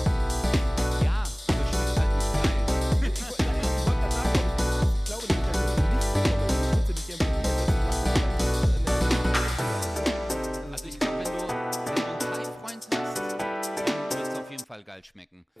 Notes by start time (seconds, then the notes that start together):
0.06 B1 B3 E4 G4 A4 B4, kick, tambourine
0.20 tambourine
0.30 open hi-hat
0.44 B1 B3 E4 G4 A4 D5, tambourine
0.54 kick, snare, tambourine
0.67 tambourine
0.77 B1 B2 D4 F#4 A4 B4, snare, open hi-hat
0.91 tambourine
1.01 kick, tambourine
1.15 tambourine
1.25 open hi-hat
1.38 tambourine
1.49 B1 B2 D4 F#4 A4 E5, kick, snare, open hi-hat, tambourine
1.63 tambourine
1.73 B1 G3 D4 F#4 A4 B4, open hi-hat
1.87 tambourine
1.97 G1 G3 E4 G4 A4 B4, kick, closed hi-hat, tambourine
2.10 tambourine
2.20 closed hi-hat, open hi-hat
2.34 G1 G3 E4 G4 A4 D5, tambourine
2.44 kick, snare, closed hi-hat, tambourine
2.59 tambourine
2.68 C2 C3 D#4 G4 A4 C5, snare, closed hi-hat, open hi-hat
2.81 tambourine
2.92 kick, closed hi-hat, tambourine
3.06 tambourine
3.16 snare, closed hi-hat, open hi-hat
3.30 tambourine
3.39 C2 C3 D#4 G4 A4 D#5, kick, snare, closed hi-hat, tambourine
3.54 tambourine
3.63 C2 D#4 G4 A4 C5, closed hi-hat, open hi-hat
3.77 snare, tambourine
3.87 B1 B3 E4 G4 A4 B4, kick, closed hi-hat, tambourine
4.01 tambourine
4.11 closed hi-hat, open hi-hat
4.25 B1 B3 E4 G4 A4 D5, tambourine
4.35 kick, snare, closed hi-hat, tambourine
4.49 tambourine
4.58 B1 B2 D4 F#4 A4 B4, closed hi-hat, open hi-hat
4.72 tambourine
4.82 kick, open hi-hat, tambourine
4.95 tambourine
5.06 closed hi-hat, open hi-hat
5.20 snare, tambourine
5.30 B1 B2 D4 F#4 A4 E5, kick, snare, closed hi-hat, tambourine
5.44 snare, tambourine
5.54 B1 G3 D4 F#4 A4 B4, closed hi-hat, open hi-hat
5.67 tambourine
5.77 G1 G3 E4 G4 A4 B4, kick, closed hi-hat, tambourine
5.91 tambourine
6.01 closed hi-hat, open hi-hat
6.15 G2 G3 E4 G4 A4 D5, tambourine
6.25 kick, snare, closed hi-hat, tambourine
6.39 tambourine
6.49 C2 C3 D#4 G4 A4 C5, snare, closed hi-hat, open hi-hat
6.63 tambourine
6.73 kick, closed hi-hat, tambourine
6.87 tambourine
6.97 snare, closed hi-hat, open hi-hat
7.11 tambourine
7.20 C2 C3 D#4 G4 A4 D#5, kick, snare, closed hi-hat, tambourine
7.33 tambourine
7.44 C2 D#4 G4 A4 C5, closed hi-hat, open hi-hat
7.58 snare, tambourine
7.68 B1 B3 E4 G4 A4 B4, kick, closed hi-hat, tambourine
7.82 tambourine
7.92 closed hi-hat, open hi-hat
8.05 B1 B3 E4 G4 A4 D5, tambourine
8.15 kick, snare, closed hi-hat, tambourine
8.30 tambourine
8.39 B1 B2 D4 F#4 A4 B4, closed hi-hat, open hi-hat
8.54 tambourine
8.63 kick, open hi-hat, tambourine
8.77 tambourine
8.87 B1 B2 D4 F#4 A4 D5, closed hi-hat, open hi-hat
9.01 B1 B2 D4 F#4 A4 B4, snare, tambourine
9.11 snare, closed hi-hat, tambourine
9.24 B1 B2 D4 F#4 A4 B4, snare, tambourine
9.35 clap, closed hi-hat, open hi-hat
9.48 tambourine
9.58 G3 E4 G4 A4 B4, crash, sub drop, shaker
9.82 shaker
9.96 G3 E4 G4 A4 D5, shaker
10.06 snare, shaker
10.30 C3 D#4 G4 A4 C5, shaker
10.44 shaker
10.54 shaker
10.78 shaker
10.91 shaker
11.01 C3 D#4 G4 A4 D#5, snare, shaker
11.25 D#4 G4 A4 C5, shaker
11.39 shaker
11.49 B2 B3 E4 G4 A4 B4, shaker
11.73 shaker
11.86 B2 B3 E4 G4 A4 D5, shaker
11.96 snare, shaker
12.20 B2 D4 F#4 A4 B4, snare, shaker
12.34 shaker
12.44 shaker
12.68 shaker
12.82 shaker
12.92 B2 D4 F#4 A4 E5, snare, shaker
13.16 G3 D4 F#4 A4 B4, shaker
13.29 shaker
13.39 G3 E4 G4 A4 B4, shaker
13.63 shaker
13.77 G3 E4 G4 A4 D5, shaker
13.87 snare, shaker
14.11 C3 D#4 G4 A4 C5, shaker
14.25 shaker
14.35 shaker
14.58 shaker